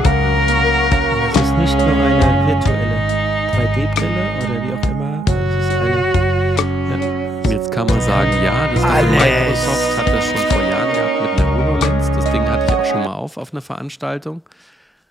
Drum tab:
HH |xxxxxx|xxxxxx|xxxxxx|xxxxxx|
SD |---o--|---r--|---r--|---r--|
BD |o-o--o|o----o|o-o--o|o----o|

HH |xxxxxx|
SD |---r--|
BD |o-o--o|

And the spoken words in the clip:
Mhm. Und das ist nicht nur eine virtuelle 3D-Brille oder wie auch immer, also es ist eine, ja, Und jetzt kann man sagen, ja, das hatte. Microsoft, hat das schon vor Jahren gehabt mit einer HoloLens. Das Ding hatte ich auch schon mal auf auf einer Veranstaltung.